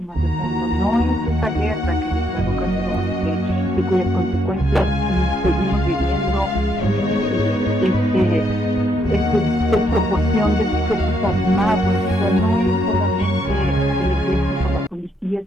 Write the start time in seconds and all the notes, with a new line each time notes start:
0.15 D#2 D#3 A#3 D#4 F#4 F#5 A#5
0.43 D#3 A#3
0.72 D#2
1.00 D#2 F#3
1.27 D#2 D#3 F#5
1.55 D#2 D#4
1.83 D#2 D#4
2.11 D#2 F#3
2.38 F#1 F#2 F#3 C#4 D#5
2.67 F#3 C#4
2.96 F#2
3.21 F#2 A#3
3.49 F#2 F#3 C#5
3.77 F#2 F#4 F#5
4.05 F#2 F#4
4.33 F#2 A#3
4.60 C#2 C#3 G#3 F4 G#4 F5 G#5
4.88 C#3 G#3
5.16 C#2
5.44 C#2 F3
5.71 C#2 C#3 F5
6.00 C#2 C#4
6.27 C#2 C#4
6.55 C#2 F3
6.81 G#1 G#2 G#3 B3 D#4 C#5 D#5
7.11 G#3 D#4
7.39 G#2
7.66 G#2 B3
7.94 G#2 G#3 B4
8.22 G#2 G#4 D#5
8.49 G#2 G#4
8.77 G#2 B3
9.05 D#2 D#3 F#3 A#3 F#4 A#4 F#5
9.32 D#3 A#3
9.60 D#2
9.88 D#2 F#3 A#5
10.16 D#2 D#3 F#5
10.45 D#2 D#4
10.72 D#2 D#4
11.00 D#2 F#3 F5
11.27 F#1 F#2 F#3 C#4 C#5 F#5
11.55 F#3 C#4
11.83 F#2
12.10 F#2 A#3 G#5
12.38 F#2 F#3 A#5
12.66 F#2 F#4
12.93 F#2 F#4
13.21 F#2 A#3 C#6
13.48 C#2 C#3 F3 G#3 F4 G#4 G#5
13.77 C#3 G#3
14.05 C#2
14.32 C#2 F3
14.60 C#2 C#3 F5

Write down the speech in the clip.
más de fondo, no es esa guerra que declaró Calderón y que y cuyas consecuencias mm, seguimos viviendo y eh, este este desproporción de sujetos armados, o sea, no es solamente el ejército, la policía,